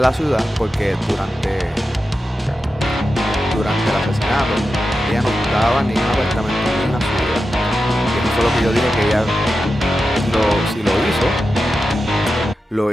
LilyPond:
<<
  \new Staff \with { instrumentName = "Distorted electric guitar" } { \clef bass \time 4/4 \key cis \minor \tempo 4 = 172 r1 | r1 | <cis, gis, cis>8 <cis, gis,>8 <gis, dis gis>8 <fis, cis fis>8 <cis, gis,>8 <a, e a>8 <fis, cis fis>8 <cis, gis,>8 | <cis, gis, cis>8 <dis, ais, dis>8 <cis, gis,>8 <gis, dis gis>8 <cis, gis, cis>8 <cis, gis,>8 <gis, dis gis>8 <cis, gis, cis>8 |
<cis, gis, cis>8 <cis, gis,>8 <gis, dis gis>8 <fis, cis fis>8 <cis, gis,>8 <a, e a>8 <fis, cis fis>8 <cis, gis,>8 | <cis, gis, cis>8 <dis, ais, dis>8 <cis, gis,>8 <gis, dis gis>8 <b, fis b>4 <dis, ais, dis>8 <cis, gis, cis>8 | <cis, gis, cis>8 <cis, gis,>8 <e, b, e>8 <cis, gis, cis>8 <cis, gis,>8 <gis, dis gis>8 <e, b, e>8 <cis, gis,>8 | <fis, cis fis>8 <cis, gis, cis>8 <cis, gis,>8 <e, b, e>8 <a, e a>8 r8 <cis, gis, cis>8 <dis, ais, dis>8 |
<cis, gis, cis>8 <cis, gis,>8 <e, b, e>8 <cis, gis, cis>8 <cis, gis,>8 <gis, dis gis>8 <e, b, e>8 <cis, gis,>8 | }
  \new Staff \with { instrumentName = "Distorted electric guitar" } { \clef bass \time 4/4 \key cis \minor r1 | r1 | <cis, gis, cis>8 <cis, gis,>8 <gis, dis gis>8 <fis, cis fis>8 <cis, gis,>8 <a, e a>8 <fis, cis fis>8 <cis, gis,>8 | <cis, gis, cis>8 <dis, ais, dis>8 <cis, gis,>8 <gis, dis gis>8 <cis, gis, cis>8 <cis, gis,>8 <gis, dis gis>8 <cis, gis, cis>8 |
<cis, gis, cis>8 <cis, gis,>8 <gis, dis gis>8 <fis, cis fis>8 <cis, gis,>8 <a, e a>8 <fis, cis fis>8 <cis, gis,>8 | <cis, gis, cis>8 <dis, ais, dis>8 <cis, gis,>8 <gis, dis gis>8 <b, fis b>4 <dis, ais, dis>8 <cis, gis, cis>8 | <cis, gis, cis>8 <cis, gis,>8 <e, b, e>8 <cis, gis, cis>8 <cis, gis,>8 <gis, dis gis>8 <e, b, e>8 <cis, gis,>8 | <fis, cis fis>8 <cis, gis, cis>8 <cis, gis,>8 <e, b, e>8 <a, e a>8 r8 <cis, gis, cis>8 <dis, ais, dis>8 |
<cis, gis, cis>8 <cis, gis,>8 <e, b, e>8 <cis, gis, cis>8 <cis, gis,>8 <gis, dis gis>8 <e, b, e>8 <cis, gis,>8 | }
  \new Staff \with { instrumentName = "Distorted electric guitar" } { \clef bass \time 4/4 \key cis \minor r1 | r1 | <cis, gis, cis>8 <cis, gis,>8 <gis, dis gis>8 <fis, cis fis>8 <cis, gis,>8 <a, e a>8 <fis, cis fis>8 <cis, gis,>8 | <cis, gis, cis>8 <dis, ais, dis>8 <cis, gis,>8 <gis, dis gis>8 <cis, gis, cis>8 <cis, gis,>8 <gis, dis gis>8 <cis, gis, cis>8 |
<cis, gis, cis>8 <cis, gis,>8 <gis, dis gis>8 <fis, cis fis>8 <cis, gis,>8 <a, e a>8 <fis, cis fis>8 <cis, gis,>8 | <cis, gis, cis>8 <dis, ais, dis>8 <cis, gis,>8 <gis, dis gis>8 <b, fis b>4 <dis, ais, dis>8 <cis, gis, cis>8 | <cis, gis, cis>8 <cis, gis,>8 <e, b, e>8 <cis, gis, cis>8 <cis, gis,>8 <gis, dis gis>8 <e, b, e>8 <cis, gis,>8 | <fis, cis fis>8 <cis, gis, cis>8 <cis, gis,>8 <e, b, e>8 <a, e a>8 r8 <cis, gis, cis>8 <dis, ais, dis>8 |
<cis, gis, cis>8 <cis, gis,>8 <e, b, e>8 <cis, gis, cis>8 <cis, gis,>8 <gis, dis gis>8 <e, b, e>8 <cis, gis,>8 | }
  \new Staff \with { instrumentName = "Picked electric bass" } { \clef bass \time 4/4 \key cis \minor cis,,8 cis,,8 gis,,8 fis,,8 cis,,8 a,,8 fis,,8 cis,,8 | cis,,8 dis,,8 cis,,8 gis,,8 b,,4 dis,,8 cis,,8 | cis,,8 cis,,8 gis,,8 fis,,8 cis,,8 a,,8 fis,,8 cis,,8 | cis,,8 dis,,8 cis,,8 gis,,8 cis,,8 cis,,8 gis,,8 cis,,8 |
cis,,8 cis,,8 gis,,8 fis,,8 cis,,8 a,,8 fis,,8 cis,,8 | cis,,8 dis,,8 cis,,8 gis,,8 b,,4 dis,,8 cis,,8 | cis,,8 cis,,8 e,,8 cis,,8 cis,,8 gis,,8 e,,8 cis,,8 | fis,,8 cis,,8 cis,,8 e,,8 a,,8 r8 cis,,8 dis,,8 |
cis,,8 cis,,8 e,,8 cis,,8 cis,,8 gis,,8 e,,8 cis,,8 | }
  \new DrumStaff \with { instrumentName = "Drums" } \drummode { \time 4/4 <cymc bd>4 <cymc sn>8 bd8 <cymc bd>8. sn16 <cymc sn>4 | <cymc bd>8 bd8 <cymc sn>8 bd8 <cymc bd>8. sn16 tommh8 tomfh8 | <cymc bd>4 <cymc sn>8 bd8 <cymc bd>8. sn16 <cymc sn>4 | <cymc bd>8 bd8 <cymc sn>8 bd8 <cymc bd>8. sn16 <cymc sn>8 bd8 |
<cymc bd>4 <cymc sn>8 bd8 <cymc bd>4 <cymc sn>4 | <cymc bd>8 bd8 <cymc sn>8 bd8 sn8 sn8 sn8 sn8 | <cymc bd>8 bd8 <cymc sn>8 bd16 bd16 <cymc bd>4 <cymc sn>4 | <cymc bd>8 bd8 <cymc sn>8 bd16 bd16 <cymc bd>4 <cymc sn>4 |
<cymc bd>8 bd8 <cymc sn>8 bd16 bd16 <cymc bd>4 <cymc sn>4 | }
>>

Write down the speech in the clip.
la ciudad porque durante, durante el asesinato ella no estaba ni en el apartamento ni en la ciudad. Y eso fue lo que yo dije que ella, lo, si lo hizo, lo